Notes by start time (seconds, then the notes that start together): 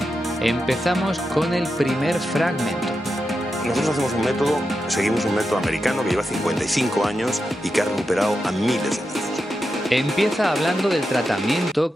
Already playing: D#2 D#3 A#3 F4
0.00 F3 A#3 D#4 F4 A#4 D#5 F5, snare, closed hi-hat
0.13 closed hi-hat
0.24 A#3 D#4 F4 D#5 G#5, open hi-hat
0.36 A#3 D#4 F4 D#5 F5, closed hi-hat
0.48 A#3 D#4 F4 D#5 G5, snare, closed hi-hat
0.60 closed hi-hat
0.70 F3 A#3 D#4 F4 A#4 D#5 G5, open hi-hat
0.83 closed hi-hat
0.95 A#3 D#4 F4 D#5 F5, snare, closed hi-hat
1.07 closed hi-hat
1.18 A#3 D#4 F4 D#5 G5, open hi-hat
1.30 A#3 D#4 F4 D#5 G5, closed hi-hat
1.42 A#3 D#4 F4 D#5 F5, snare, closed hi-hat
1.53 closed hi-hat
1.65 A#3 D#4 F4 D#5 F5, open hi-hat
1.77 closed hi-hat
1.87 F2 F3 G#3 C4 F4 G#4 C5 F5, snare, closed hi-hat
2.00 closed hi-hat
2.12 G#3 C4 F4 C5 G#5, open hi-hat
2.24 G#3 C4 F4 C5 D#5, closed hi-hat
2.35 G#3 C4 F4 C5 G5, snare, closed hi-hat
2.47 closed hi-hat
2.58 F3 G#3 C4 F4 G#4 C5 G5, open hi-hat
2.71 closed hi-hat
2.82 G#3 C4 F4 C5 F5, snare, closed hi-hat
2.94 closed hi-hat
3.04 F3 G#3 C4 F4 G#4 C5 G5, open hi-hat
3.17 G#3 C4 F4 C5 G5, closed hi-hat
3.29 G#3 C4 F4 C5 D#5, snare, closed hi-hat
3.41 closed hi-hat
3.53 G#3 C4 F4 C5 F5, open hi-hat
3.64 closed hi-hat
3.75 F3 G#3 C4 F4 G#4 C5 F5, snare, closed hi-hat
3.88 closed hi-hat
3.99 G#3 C4 F4 C5 G#5, open hi-hat
4.11 G#3 C4 F4 C5 D#5, closed hi-hat
4.23 G#3 C4 F4 C5 G5, snare, closed hi-hat
4.35 closed hi-hat
4.45 F3 G#3 C4 F4 G#4 C5 G5, open hi-hat
4.58 closed hi-hat
4.70 G#3 C4 F4 C5 F5, snare, closed hi-hat
4.82 closed hi-hat
4.93 G#3 C4 F4 C5 G5, open hi-hat
5.05 G#3 C4 F4 C5 G#5, closed hi-hat
5.17 G#3 C4 F4 C5 G5, snare, closed hi-hat
5.28 F3 G#3 C4 G#4, closed hi-hat
5.40 G#3 C4 F4 C5 D#5, open hi-hat
5.52 closed hi-hat
5.62 G#2 D#3 G#3 A#3 C4 D#4 G#4 A#4 D#5, kick, snare, closed hi-hat, riser
5.75 closed hi-hat
5.87 G#3 C4 D#4 A#4 G#5, snare, open hi-hat
5.99 G#3 C4 D#4 A#4 C5, closed hi-hat
6.10 G#3 C4 D#4 A#4 F5, kick, snare, closed hi-hat
6.22 closed hi-hat
6.33 G#2 D#3 G#3 A#3 C4 D#4 G#4 A#4 F5, snare, open hi-hat
6.45 closed hi-hat
6.56 G#2 D#3 G#3 A#3 C4 D#4 G#4 A#4 D#5, kick, snare, closed hi-hat
6.69 closed hi-hat
6.81 G#3 C4 D#4 A#4 G#5, snare, open hi-hat
6.92 G#3 C4 D#4 A#4 C5, closed hi-hat
7.04 G#3 C4 D#4 A#4 F5, kick, snare, closed hi-hat
7.16 closed hi-hat
7.27 G#2 D#3 G#3 A#3 C4 D#4 G#4 A#4 F5, snare, open hi-hat
7.39 closed hi-hat
7.50 G#2 D#3 G#3 A#3 C4 D#4 G#4 A#4 C5 D#5, kick, snare, closed hi-hat
7.63 closed hi-hat
7.74 G#3 C4 D#4 A#4 G#5, snare, open hi-hat
7.86 G#3 C4 D#4 A#4 C5, closed hi-hat
7.98 G#3 C4 D#4 A#4 F5, kick, snare, closed hi-hat
8.10 closed hi-hat
8.21 G#2 D#3 G#3 A#3 C4 D#4 G#4 A#4 F5, snare, open hi-hat
8.33 closed hi-hat
8.44 G#2 D#3 G#3 A#3 C4 D#4 G#4 A#4 D#5, kick, snare, closed hi-hat
8.56 closed hi-hat
8.68 G#3 C4 D#4 A#4 G#5, snare, open hi-hat
8.80 G#3 C4 D#4 A#4 C5, closed hi-hat
8.92 G#3 C4 D#4 A#4 F5, kick, snare, closed hi-hat
9.03 closed hi-hat
9.14 G#2 D#3 G#3 A#3 C4 D#4 G#4 A#4 F5, snare, open hi-hat
9.27 closed hi-hat
9.37 G#2 C#3 D#3 G#3 A#3 C4 D#4 F4 G#4 A#4 D#5, kick, snare, closed hi-hat
9.50 snare, closed hi-hat
9.62 G#3 C4 D#4 A#4 G#5, snare, open hi-hat
9.74 G#3 C4 D#4 A#4 C5, snare, closed hi-hat
9.84 G#2 D#3 G#3 A#3 C4 D#4 G#4 A#4 D#5, kick, snare, closed hi-hat
9.97 snare, closed hi-hat
10.09 G#3 C4 D#4 A#4 G#5, snare, open hi-hat
10.20 G#3 C4 D#4 A#4 C5, snare, closed hi-hat
10.31 G#2 D#3 G#3 A#3 C4 D#4 G#4 A#4 D#5, kick, snare, closed hi-hat
10.44 snare, closed hi-hat
10.56 G#3 C4 D#4 A#4 G#5, snare, open hi-hat
10.67 G#3 C4 D#4 A#4 C5, snare, closed hi-hat
10.78 G#2 D#3 G#3 A#3 C4 D#4 G#4 A#4 D#5, kick, snare, closed hi-hat
10.91 snare, closed hi-hat
11.03 G#3 C4 D#4 A#4 G#5, snare, open hi-hat
11.14 G#3 C4 D#4 A#4 C5, snare, closed hi-hat
11.25 G#2 D#3 G#3 A#3 C4 D#4 G#4 A#4 D#5, kick, snare, closed hi-hat
11.32 snare
11.38 snare, closed hi-hat
11.44 snare
11.48 G#2 D#3 G#3 A#3 C4 D#4 G#4 A#4 D#5, snare, open hi-hat
11.55 snare
11.61 snare, closed hi-hat
11.67 snare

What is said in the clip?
Empezamos con el primer fragmento. Nosotros hacemos un método seguimos un método americano que lleva 55 años y que ha recuperado a miles de niños. Empieza hablando del tratamiento